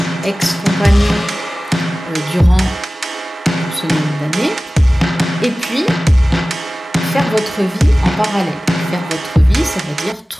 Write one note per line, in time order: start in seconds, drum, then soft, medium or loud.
0.23 maracas soft
0.41 snare soft
0.41 ride medium
0.41 maracas medium
0.66 snare loud
0.66 ride medium
0.66 maracas soft
0.85 kick loud
0.85 crash medium
0.85 ride medium
1.10 snare soft
1.29 ride medium
1.72 snare loud
1.72 ride medium
2.15 ride medium
2.40 kick loud
2.59 ride medium
2.84 ride soft
3.03 ride medium
3.46 snare loud
3.46 ride medium
3.90 snare soft
3.90 ride medium
4.33 ride medium
4.58 ride soft
4.76 kick medium
4.76 ride medium
5.01 snare medium
5.20 snare loud
5.20 ride medium
5.44 ride soft
5.63 ride medium
5.88 snare medium
6.07 kick loud
6.07 ride medium
6.32 snare soft
6.51 ride medium
6.94 snare loud
6.94 ride medium
7.19 snare soft
7.37 ride medium
7.81 kick loud
7.81 ride medium
8.06 snare soft
8.24 ride medium
8.68 snare loud
8.68 ride medium
9.11 ride medium
9.36 kick medium
9.55 ride medium
9.79 ride soft
9.98 ride medium